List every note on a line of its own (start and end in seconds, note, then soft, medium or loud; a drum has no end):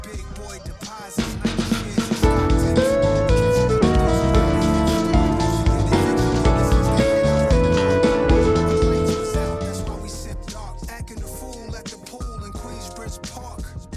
1.19 snare medium
1.45 snare medium
1.59 snare medium
1.71 snare medium
1.98 snare medium
2.11 snare medium
2.22 2.43 E1 loud
2.22 3.80 D3 medium
2.22 3.17 E3 medium
2.22 3.80 A3 medium
2.22 3.18 B3 medium
2.22 2.37 B3 medium
2.22 3.18 D4 medium
2.22 2.36 D4 medium
2.22 3.80 E4 medium
2.22 3.18 A4 medium
2.22 2.35 A4 medium
2.22 kick medium
2.22 closed hi-hat medium
2.22 tambourine soft
2.36 muted clean electric guitar stroke soft
2.36 snare soft
2.36 closed hi-hat soft
2.50 2.79 E1 medium
2.50 muted clean electric guitar stroke soft
2.50 kick medium
2.50 snare soft
2.50 closed hi-hat medium
2.50 tambourine soft
2.63 2.75 B3 soft
2.63 2.74 D4 soft
2.63 2.74 A4 medium
2.63 closed hi-hat soft
2.76 3.31 C#5 loud
2.76 muted clean electric guitar stroke soft
2.76 snare medium
2.76 tambourine medium
2.89 muted clean electric guitar stroke soft
2.89 closed hi-hat soft
3.02 3.23 G#1 medium
3.02 3.15 B3 medium
3.02 3.14 D4 medium
3.02 3.14 A4 medium
3.02 open hi-hat medium
3.02 tambourine soft
3.15 3.27 B3 soft
3.15 3.27 D4 medium
3.15 3.26 A4 medium
3.15 closed hi-hat soft
3.29 3.49 A1 medium
3.29 3.68 B4 medium
3.29 kick medium
3.29 closed hi-hat medium
3.29 tambourine soft
3.42 muted clean electric guitar stroke soft
3.42 closed hi-hat soft
3.42 tambourine soft
3.55 3.75 B1 medium
3.55 3.69 B3 medium
3.55 3.68 D4 medium
3.55 3.67 A4 medium
3.55 closed hi-hat medium
3.68 3.83 A4 medium
3.68 muted clean electric guitar stroke soft
3.68 closed hi-hat soft
3.81 3.92 D#2 medium
3.81 4.34 D#3 medium
3.81 4.29 F#3 medium
3.81 4.29 A#3 medium
3.81 4.35 A#3 medium
3.81 4.29 D#4 medium
3.81 4.09 F#4 medium
3.81 4.34 F#4 medium
3.81 4.29 A#4 medium
3.81 muted clean electric guitar stroke soft
3.81 snare loud
3.81 tambourine medium
3.94 4.05 C#2 medium
3.94 4.07 D#4 medium
3.94 4.07 F#4 medium
3.94 4.08 A#4 medium
3.94 kick medium
3.94 closed hi-hat soft
4.07 4.19 A#1 medium
4.07 6.19 E4 medium
4.07 muted clean electric guitar stroke soft
4.07 open hi-hat medium
4.07 tambourine soft
4.21 4.32 C2 medium
4.21 muted clean electric guitar stroke soft
4.21 snare soft
4.21 closed hi-hat medium
4.34 4.54 D2 loud
4.34 6.44 D3 medium
4.34 5.29 F3 medium
4.34 5.92 F3 medium
4.34 5.29 A3 medium
4.34 5.92 A3 medium
4.34 4.49 D4 medium
4.34 5.29 D4 medium
4.34 4.47 F4 medium
4.34 5.29 A4 medium
4.34 4.46 A4 medium
4.34 kick loud
4.34 closed hi-hat medium
4.34 tambourine medium
4.47 muted clean electric guitar stroke soft
4.47 snare soft
4.47 closed hi-hat soft
4.61 4.91 D2 medium
4.61 muted clean electric guitar stroke soft
4.61 snare soft
4.61 closed hi-hat medium
4.61 tambourine soft
4.74 4.86 D4 soft
4.74 4.85 F4 soft
4.74 4.85 A4 medium
4.74 closed hi-hat soft
4.74 tambourine soft
4.87 muted clean electric guitar stroke soft
4.87 snare medium
4.87 tambourine medium
5.00 muted clean electric guitar stroke medium
5.00 closed hi-hat soft
5.13 5.33 D2 medium
5.13 5.27 D4 medium
5.13 5.27 F4 medium
5.13 5.26 A4 medium
5.13 5.38 F5 medium
5.13 kick medium
5.13 open hi-hat medium
5.13 tambourine soft
5.26 5.39 D4 medium
5.26 5.38 F4 medium
5.26 5.38 A4 medium
5.26 closed hi-hat medium
5.39 5.60 A1 medium
5.39 5.89 A5 medium
5.39 closed hi-hat medium
5.39 tambourine soft
5.52 muted clean electric guitar stroke soft
5.52 closed hi-hat soft
5.52 tambourine soft
5.65 5.93 G#1 medium
5.65 5.80 D4 medium
5.65 5.79 F4 medium
5.65 5.78 A4 medium
5.65 kick medium
5.65 closed hi-hat medium
5.79 muted clean electric guitar stroke soft
5.79 closed hi-hat soft
5.79 tambourine soft
5.91 6.03 F#1 loud
5.91 6.39 E3 medium
5.91 6.39 A#3 medium
5.91 6.46 A#3 medium
5.91 6.40 D4 medium
5.91 10.63 E4 medium
5.91 6.40 F#4 medium
5.91 6.41 A#5 medium
5.91 muted clean electric guitar stroke soft
5.91 snare loud
5.91 tambourine medium
6.06 6.18 D4 medium
6.06 6.18 E4 medium
6.06 6.19 A#4 medium
6.06 closed hi-hat soft
6.19 6.29 A#1 medium
6.19 muted clean electric guitar stroke soft
6.19 open hi-hat medium
6.19 tambourine soft
6.32 6.42 A#1 medium
6.32 muted clean electric guitar stroke soft
6.32 snare soft
6.32 closed hi-hat medium
6.44 6.65 B1 loud
6.44 10.62 D3 medium
6.44 7.39 E3 medium
6.44 10.62 A3 medium
6.44 7.39 C#4 medium
6.44 7.39 D4 medium
6.44 6.59 D4 medium
6.44 6.58 E4 medium
6.44 7.39 A4 medium
6.44 6.57 A4 medium
6.44 8.28 C#5 medium
6.44 kick loud
6.44 closed hi-hat medium
6.44 tambourine medium
6.58 muted clean electric guitar stroke medium
6.58 closed hi-hat soft
6.72 7.01 B1 medium
6.72 muted clean electric guitar stroke soft
6.72 kick medium
6.72 snare soft
6.72 closed hi-hat medium
6.72 tambourine soft
6.85 6.97 D4 soft
6.85 6.96 E4 soft
6.85 6.96 A4 medium
6.85 snare soft
6.85 closed hi-hat soft
6.97 7.54 C#5 loud
6.97 muted clean electric guitar stroke soft
6.97 snare medium
6.97 tambourine medium
7.11 muted clean electric guitar stroke soft
7.23 7.44 D2 medium
7.23 7.38 D4 medium
7.23 7.37 E4 medium
7.23 7.36 A4 medium
7.23 open hi-hat medium
7.23 tambourine soft
7.37 7.49 D4 medium
7.37 7.49 E4 medium
7.37 7.48 A4 medium
7.37 closed hi-hat medium
7.50 7.77 E2 medium
7.50 8.44 B4 loud
7.50 kick medium
7.50 closed hi-hat medium
7.50 tambourine soft
7.64 muted clean electric guitar stroke soft
7.64 closed hi-hat soft
7.64 tambourine soft
7.76 7.97 F#2 medium
7.76 7.91 D4 medium
7.76 7.90 E4 medium
7.76 7.89 A4 medium
7.76 closed hi-hat medium
7.90 muted clean electric guitar stroke medium
7.90 closed hi-hat soft
7.90 tambourine soft
8.02 8.26 E3 medium
8.02 8.29 C#4 medium
8.02 8.27 D4 medium
8.02 8.30 A4 medium
8.02 muted clean electric guitar stroke soft
8.02 snare loud
8.02 tambourine medium
8.16 8.27 D4 medium
8.16 8.28 E4 medium
8.16 8.28 A4 medium
8.28 8.49 E2 medium
8.28 9.23 E3 medium
8.28 9.23 B3 medium
8.28 9.23 D4 medium
8.28 8.36 G#4 medium
8.28 muted clean electric guitar stroke soft
8.28 kick loud
8.28 open hi-hat medium
8.28 tambourine medium
8.36 9.27 A4 medium
8.42 10.11 A4 medium
8.42 muted clean electric guitar stroke soft
8.42 snare soft
8.42 closed hi-hat medium
8.42 tambourine soft
8.55 8.75 E2 loud
8.55 8.69 D4 medium
8.55 8.68 E4 medium
8.55 8.67 A4 medium
8.55 closed hi-hat medium
8.55 tambourine medium
8.69 muted clean electric guitar stroke soft
8.69 snare soft
8.69 closed hi-hat soft
8.82 9.12 E2 medium
8.82 muted clean electric guitar stroke soft
8.82 kick medium
8.82 snare soft
8.82 closed hi-hat medium
8.82 tambourine soft
8.95 9.07 D4 medium
8.95 9.07 E4 medium
8.95 9.06 A4 medium
8.95 snare soft
8.95 closed hi-hat medium
8.95 tambourine soft
9.08 muted clean electric guitar stroke soft
9.08 snare loud
9.08 tambourine medium
9.21 muted clean electric guitar stroke soft
9.34 9.54 E2 medium
9.34 9.48 D4 medium
9.34 9.47 E4 medium
9.34 9.46 A4 loud
9.34 9.59 D5 medium
9.34 kick medium
9.34 open hi-hat medium
9.34 tambourine soft
9.47 9.59 D4 soft
9.47 9.59 E4 medium
9.47 9.59 A4 medium
9.47 closed hi-hat soft
9.47 tambourine soft
9.60 9.80 F#2 medium
9.60 10.10 E5 medium
9.60 closed hi-hat medium
9.60 tambourine soft
9.74 muted clean electric guitar stroke medium
9.74 closed hi-hat soft
9.74 tambourine soft
9.87 10.07 E2 medium
9.87 10.01 D4 medium
9.87 10.00 E4 medium
9.87 9.99 A4 medium
9.87 kick medium
9.87 closed hi-hat medium
10.00 muted clean electric guitar stroke soft
10.00 closed hi-hat soft
10.13 10.60 E3 medium
10.13 10.23 E3 loud
10.13 10.60 B3 medium
10.13 10.60 D4 medium
10.13 10.61 B4 medium
10.13 10.38 G#5 medium
10.13 snare loud
10.13 tambourine medium
10.26 10.38 D4 medium
10.26 10.39 E4 medium
10.26 10.39 A4 medium
10.26 closed hi-hat soft
10.39 10.49 E2 medium
10.39 10.64 A5 medium
10.39 muted clean electric guitar stroke soft
10.39 open hi-hat medium
10.39 tambourine medium
10.52 10.62 D2 medium
10.52 muted clean electric guitar stroke soft
10.52 snare soft
10.52 closed hi-hat medium
10.52 tambourine soft